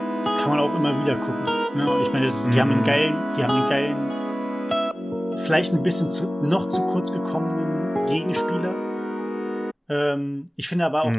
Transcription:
<<
  \new Staff \with { instrumentName = "Clean electric guitar" } { \time 4/4 \key fis \mixolydian \tempo 4 = 148 r8 gis'8 r2 r8 ais'8 | r8 b'8 r2. | r8 gis'8 r2 r8 e''8 | r8 ais'8 r2. |
r8 fis'8 r2 r8 gis'8 | r8 ais'8 r2. | }
  \new Staff \with { instrumentName = "Pipe organ" } { \time 4/4 \key fis \mixolydian << { b'1~ | b'1~ | b'1 | ais'1~ |
ais'1~ | ais'1 | } \\ { <gis b dis' e'>1 | <gis b cis' e'>1~ | <gis b cis' e'>1 | <fis ais cis' e'>1~ |
<fis ais cis' e'>1 | <gis b dis' fis'>1 | } >> }
>>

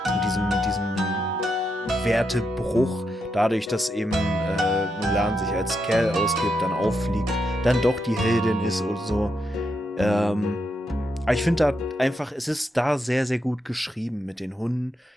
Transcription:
<<
  \new Staff \with { instrumentName = "Bouzouki" } { \time 9/8 \tempo 4. = 44 fis''8 fis''8 g''8 fis''8 e''2 r8 | e''8 fis''8 g''8. e''16 d''16 cis''16 b'4 ais'8 b'8 | cis''2. r4. | }
  \new Staff \with { instrumentName = "Nylon-string guitar" } { \time 9/8 b8 b'8 fis8 <fis' b' fis''>8 b8 <fis' b' fis''>8 fis8 <fis' b' fis''>8 <fis' b' dis''>8 | e8 <e' g' b'>8 b,8 <e' g' b'>8 e8 <e' g' b'>8 b,8 <b e' g''>8 <e' g' b'>8 | fis8 <cis' fis' ais'>8 cis8 <cis' fis' ais'>8 fis8 <cis' fis' ais'>8 cis8 <cis' fis' ais'>8 <cis' fis' ais'>8 | }
  \new Staff \with { instrumentName = "Bouzouki" } { \time 9/8 dis'8 d'8 dis'8 d'8 b2 r8 | b8 d'8 e'8. cis'16 b16 ais16 g4 fis8 g8 | ais2. r4. | }
  \new Staff \with { instrumentName = "Upright bass" } { \clef bass \time 9/8 b,,4 fis,8 r8 b,,4 fis,8 r4 | e,4 b,,4 e,4 b,,4. | fis,4 cis,4 fis,4 cis,4. | }
>>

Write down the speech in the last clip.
und diesem, diesem Wertebruch, dadurch, dass eben äh, Mulan sich als Kerl ausgibt, dann auffliegt, dann doch die Heldin ist und so. Ähm, aber ich finde da einfach, es ist da sehr, sehr gut geschrieben mit den Hunden,